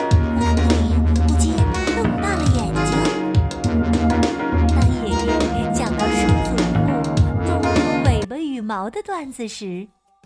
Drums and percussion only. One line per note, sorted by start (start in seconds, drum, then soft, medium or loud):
0.11 kick loud
0.11 closed hi-hat medium
0.41 shaker medium
0.57 closed hi-hat medium
0.70 snare loud
0.70 closed hi-hat medium
1.16 cross-stick soft
1.16 closed hi-hat medium
1.29 closed hi-hat medium
1.58 kick loud
1.58 shaker medium
1.74 closed hi-hat medium
1.87 snare loud
1.87 closed hi-hat medium
2.33 closed hi-hat soft
2.37 closed hi-hat soft
2.40 closed hi-hat soft
2.43 closed hi-hat soft
2.46 kick loud
2.46 closed hi-hat medium
2.50 closed hi-hat soft
2.55 closed hi-hat soft
2.59 closed hi-hat medium
2.76 shaker medium
2.92 closed hi-hat medium
3.05 snare loud
3.05 closed hi-hat medium
3.35 kick loud
3.51 cross-stick soft
3.51 closed hi-hat medium
3.64 closed hi-hat medium
3.93 snare medium
3.93 shaker medium
4.10 cross-stick soft
4.10 closed hi-hat medium
4.23 snare loud
4.23 closed hi-hat medium
4.52 cross-stick soft
4.69 closed hi-hat medium
4.82 kick loud
4.82 closed hi-hat medium
5.11 shaker medium
5.19 closed hi-hat medium
5.40 snare loud
5.40 closed hi-hat medium
5.86 cross-stick soft
5.86 closed hi-hat medium
5.99 closed hi-hat medium
6.29 kick loud
6.29 shaker medium
6.45 closed hi-hat medium
6.58 snare loud
6.58 closed hi-hat medium
7.04 closed hi-hat medium
7.17 kick loud
7.17 closed hi-hat medium
7.46 shaker medium
7.63 closed hi-hat medium
7.76 snare loud
7.76 closed hi-hat medium
8.05 kick loud